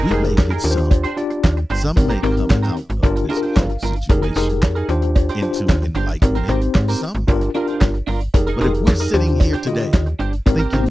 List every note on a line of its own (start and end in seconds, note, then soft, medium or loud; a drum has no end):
0.00 0.11 G#4 medium
0.00 0.12 A#4 medium
0.10 0.39 F1 loud
0.10 0.64 D#4 medium
0.10 0.22 D#4 medium
0.10 0.63 G4 medium
0.10 0.64 G#4 medium
0.10 0.23 G#4 medium
0.10 0.63 A#4 medium
0.10 0.23 C5 medium
0.10 closed hi-hat medium
0.25 closed hi-hat medium
0.37 0.59 F2 loud
0.37 muted clean electric guitar stroke soft
0.37 kick loud
0.37 snare loud
0.37 clap medium
0.37 cowbell medium
0.50 0.64 D#4 medium
0.50 0.65 G#4 medium
0.50 0.65 A#4 medium
0.50 closed hi-hat medium
0.64 1.06 D#2 medium
0.64 1.06 D4 medium
0.64 1.07 F4 medium
0.64 1.07 G4 medium
0.64 0.71 A#4 medium
0.64 muted clean electric guitar stroke soft
0.64 closed hi-hat medium
0.71 1.10 C5 medium
0.77 muted clean electric guitar stroke soft
0.77 closed hi-hat medium
0.91 muted clean electric guitar stroke soft
0.91 kick loud
0.91 closed hi-hat medium
0.91 cowbell medium
1.04 1.16 D4 medium
1.04 1.17 G4 medium
1.04 1.17 C5 medium
1.04 closed hi-hat medium
1.17 1.58 D4 medium
1.17 1.58 F4 medium
1.17 1.58 G4 medium
1.17 1.58 D5 medium
1.17 muted clean electric guitar stroke soft
1.17 closed hi-hat medium
1.30 muted clean electric guitar stroke soft
1.30 closed hi-hat soft
1.44 1.65 D#2 medium
1.44 muted clean electric guitar stroke soft
1.44 kick loud
1.44 snare loud
1.44 clap medium
1.44 cowbell medium
1.57 muted clean electric guitar stroke soft
1.57 closed hi-hat soft
1.70 1.91 G1 medium
1.70 1.85 D4 medium
1.70 1.83 G4 medium
1.70 1.82 C5 medium
1.70 closed hi-hat medium
1.83 muted clean electric guitar stroke soft
1.83 closed hi-hat medium
1.96 2.18 G#1 loud
1.96 2.10 C4 medium
1.96 2.10 D#4 medium
1.96 2.10 G4 medium
1.96 2.11 A#4 medium
1.96 muted clean electric guitar stroke soft
1.96 kick loud
1.96 closed hi-hat loud
1.96 cowbell medium
2.10 2.21 C4 medium
2.10 2.22 G4 medium
2.10 2.23 A#4 medium
2.10 closed hi-hat medium
2.22 2.44 G#1 loud
2.22 2.34 C4 medium
2.22 2.78 C4 medium
2.22 2.78 D#4 medium
2.22 2.35 G4 medium
2.22 2.78 G4 medium
2.22 2.78 A#4 medium
2.22 2.35 A#4 medium
2.22 closed hi-hat medium
2.36 muted clean electric guitar stroke soft
2.36 closed hi-hat medium
2.49 2.71 G#2 loud
2.49 muted clean electric guitar stroke soft
2.49 kick loud
2.49 snare loud
2.49 clap medium
2.49 cowbell medium
2.63 2.75 C4 medium
2.63 2.76 G4 medium
2.63 2.76 A#4 medium
2.63 closed hi-hat medium
2.76 muted clean electric guitar stroke soft
2.76 closed hi-hat medium
2.90 3.00 G#1 medium
2.90 muted clean electric guitar stroke medium
2.90 closed hi-hat medium
3.03 3.24 G1 loud
3.03 3.24 D4 medium
3.03 3.24 F4 medium
3.03 3.25 G4 medium
3.03 3.25 A#4 loud
3.03 muted clean electric guitar stroke soft
3.03 kick loud
3.03 closed hi-hat medium
3.03 cowbell medium
3.16 muted clean electric guitar stroke medium
3.16 closed hi-hat medium
3.29 3.43 D4 loud
3.29 3.71 D4 medium
3.29 3.42 F4 loud
3.29 3.71 F4 medium
3.29 3.71 G4 medium
3.29 3.37 G#4 medium
3.29 3.42 A#4 loud
3.29 closed hi-hat medium
3.37 3.74 A#4 medium
3.43 3.55 D4 medium
3.43 3.55 F4 soft
3.43 3.54 C5 medium
3.43 closed hi-hat soft
3.56 3.77 G1 medium
3.56 4.06 F5 medium
3.56 kick loud
3.56 snare loud
3.56 clap medium
3.56 cowbell medium
3.70 muted clean electric guitar stroke soft
3.70 closed hi-hat soft
3.82 4.04 G1 medium
3.82 3.97 D4 medium
3.82 3.96 F4 medium
3.82 3.95 A#4 loud
3.82 closed hi-hat medium
3.96 muted clean electric guitar stroke soft
3.96 closed hi-hat medium
4.09 4.30 F1 loud
4.09 4.23 D#4 medium
4.09 4.23 G4 medium
4.09 4.23 G#4 medium
4.09 4.23 A#4 medium
4.09 muted clean electric guitar stroke soft
4.09 kick loud
4.09 closed hi-hat loud
4.09 cowbell medium
4.22 4.35 D#4 medium
4.22 4.36 G#4 medium
4.22 4.37 A#4 medium
4.22 closed hi-hat medium
4.36 4.64 F1 loud
4.36 4.47 D#4 medium
4.36 4.89 D#4 medium
4.36 4.88 G4 medium
4.36 4.89 G#4 medium
4.36 4.48 G#4 medium
4.36 4.90 A#4 medium
4.36 4.48 C5 medium
4.36 closed hi-hat medium
4.49 muted clean electric guitar stroke soft
4.49 closed hi-hat medium
4.63 4.83 F2 loud
4.63 muted clean electric guitar stroke soft
4.63 kick loud
4.63 snare loud
4.63 clap medium
4.63 cowbell medium
4.75 4.89 D#4 medium
4.75 4.89 G#4 medium
4.75 4.90 A#4 medium
4.75 closed hi-hat medium
4.89 5.30 D#2 medium
4.89 5.32 D4 medium
4.89 5.32 F4 medium
4.89 5.32 G4 medium
4.89 5.32 C5 medium
4.89 muted clean electric guitar stroke soft
4.89 closed hi-hat medium
5.02 muted clean electric guitar stroke medium
5.02 closed hi-hat medium
5.15 muted clean electric guitar stroke soft
5.15 kick loud
5.15 closed hi-hat medium
5.15 cowbell medium
5.29 5.42 D4 medium
5.29 5.42 G4 medium
5.29 5.43 C5 medium
5.29 closed hi-hat medium
5.42 5.83 D4 medium
5.42 5.83 F4 medium
5.42 5.83 G4 medium
5.42 5.83 C5 medium
5.42 muted clean electric guitar stroke soft
5.42 closed hi-hat medium
5.55 muted clean electric guitar stroke soft
5.55 closed hi-hat soft
5.69 5.90 D#2 medium
5.69 muted clean electric guitar stroke soft
5.69 kick loud
5.69 snare loud
5.69 clap medium
5.69 cowbell medium
5.82 muted clean electric guitar stroke soft
5.82 closed hi-hat soft
5.95 6.16 G1 loud
5.95 6.10 D4 medium
5.95 6.09 G4 medium
5.95 6.08 C5 medium
5.95 closed hi-hat medium
6.09 muted clean electric guitar stroke soft
6.09 closed hi-hat medium
6.22 6.43 G#1 loud
6.22 6.36 C4 medium
6.22 6.36 D#4 medium
6.22 6.36 G4 medium
6.22 6.36 A#4 medium
6.22 muted clean electric guitar stroke soft
6.22 kick loud
6.22 closed hi-hat loud
6.22 cowbell medium
6.35 6.47 C4 medium
6.35 6.49 G4 medium
6.35 6.50 A#4 medium
6.35 closed hi-hat medium
6.48 6.69 G#1 loud
6.48 7.03 C4 medium
6.48 6.60 C4 medium
6.48 7.03 D#4 medium
6.48 7.03 G4 medium
6.48 6.60 G4 medium
6.48 6.61 A#4 medium
6.48 7.04 C5 medium
6.48 closed hi-hat medium
6.62 closed hi-hat medium
6.75 6.96 G#2 loud
6.75 muted clean electric guitar stroke soft
6.75 kick loud
6.75 snare loud
6.75 clap medium
6.75 cowbell medium
6.88 7.01 C4 medium
6.88 7.01 G4 medium
6.88 7.02 A#4 medium
6.88 closed hi-hat medium
7.02 muted clean electric guitar stroke soft
7.02 closed hi-hat medium
7.15 7.25 G#1 medium
7.15 muted clean electric guitar stroke soft
7.15 closed hi-hat medium
7.28 7.49 G1 loud
7.28 7.49 D4 medium
7.28 7.49 F4 medium
7.28 7.49 G4 medium
7.28 7.50 A#4 medium
7.28 muted clean electric guitar stroke soft
7.28 kick loud
7.28 closed hi-hat medium
7.28 cowbell medium
7.41 muted clean electric guitar stroke soft
7.41 closed hi-hat medium
7.55 7.69 D4 medium
7.55 7.96 D4 medium
7.55 7.96 F4 medium
7.55 7.68 F4 medium
7.55 7.96 G4 medium
7.55 7.96 A#4 medium
7.55 7.68 A#4 loud
7.55 closed hi-hat medium
7.67 7.80 D4 soft
7.67 7.80 F4 medium
7.67 7.79 C5 medium
7.67 closed hi-hat soft
7.81 8.02 G1 medium
7.81 kick loud
7.81 snare loud
7.81 clap medium
7.81 cowbell medium
7.94 muted clean electric guitar stroke soft
7.94 closed hi-hat soft
8.07 8.28 G1 medium
8.07 8.22 D4 medium
8.07 8.21 F4 medium
8.07 8.20 A#4 medium
8.07 open hi-hat medium
8.21 muted clean electric guitar stroke soft
8.21 closed hi-hat medium
8.34 8.55 F1 loud
8.34 8.48 D#4 medium
8.34 8.48 G4 medium
8.34 8.48 G#4 medium
8.34 8.48 A#4 medium
8.34 muted clean electric guitar stroke soft
8.34 kick loud
8.34 closed hi-hat loud
8.34 cowbell medium
8.47 8.59 D#4 medium
8.47 8.60 G#4 medium
8.47 8.62 A#4 medium
8.47 closed hi-hat medium
8.60 8.89 F1 loud
8.60 9.13 D#4 medium
8.60 8.72 D#4 medium
8.60 9.13 G4 medium
8.60 9.14 G#4 medium
8.60 8.72 G#4 medium
8.60 9.14 A#4 medium
8.60 8.73 C5 medium
8.60 closed hi-hat medium
8.75 closed hi-hat medium
8.87 9.08 F2 loud
8.87 muted clean electric guitar stroke soft
8.87 kick loud
8.87 snare loud
8.87 clap medium
8.87 cowbell medium
9.00 9.13 D#4 medium
9.00 9.14 G#4 medium
9.00 9.14 A#4 medium
9.00 closed hi-hat medium
9.13 9.55 D#2 loud
9.13 9.56 D4 medium
9.13 9.56 F4 medium
9.13 9.56 G4 medium
9.13 9.57 C5 medium
9.13 muted clean electric guitar stroke soft
9.13 closed hi-hat medium
9.27 muted clean electric guitar stroke soft
9.27 closed hi-hat medium
9.40 muted clean electric guitar stroke soft
9.40 kick loud
9.40 closed hi-hat medium
9.40 cowbell medium
9.53 9.66 D4 medium
9.53 9.67 G4 medium
9.53 9.67 C5 medium
9.53 closed hi-hat medium
9.66 10.08 D3 medium
9.66 10.08 F4 medium
9.66 9.73 F#4 medium
9.66 10.08 D#5 medium
9.66 muted clean electric guitar stroke soft
9.66 closed hi-hat medium
9.73 10.11 G4 medium
9.80 muted clean electric guitar stroke medium
9.80 closed hi-hat soft
9.93 10.14 D#2 medium
9.93 muted clean electric guitar stroke soft
9.93 kick loud
9.93 snare loud
9.93 clap medium
9.93 cowbell medium
10.06 muted clean electric guitar stroke soft
10.06 closed hi-hat soft
10.19 10.40 G1 medium
10.19 10.34 D4 medium
10.19 10.33 G4 medium
10.19 10.31 C5 medium
10.19 closed hi-hat medium
10.33 muted clean electric guitar stroke soft
10.33 closed hi-hat medium
10.46 10.67 G#1 loud
10.46 10.60 C4 medium
10.46 10.60 D#4 medium
10.46 10.60 G4 medium
10.46 10.60 A#4 medium
10.46 muted clean electric guitar stroke medium
10.46 kick loud
10.46 closed hi-hat loud
10.46 cowbell medium
10.59 10.71 C4 medium
10.59 10.72 G4 medium
10.59 10.73 A#4 medium
10.59 closed hi-hat medium
10.72 10.89 G#1 loud
10.72 10.84 C4 medium
10.72 10.89 C4 medium
10.72 10.89 D#4 medium
10.72 10.89 G4 medium
10.72 10.85 G4 medium
10.72 10.84 A#4 medium
10.72 10.89 C5 medium
10.72 closed hi-hat medium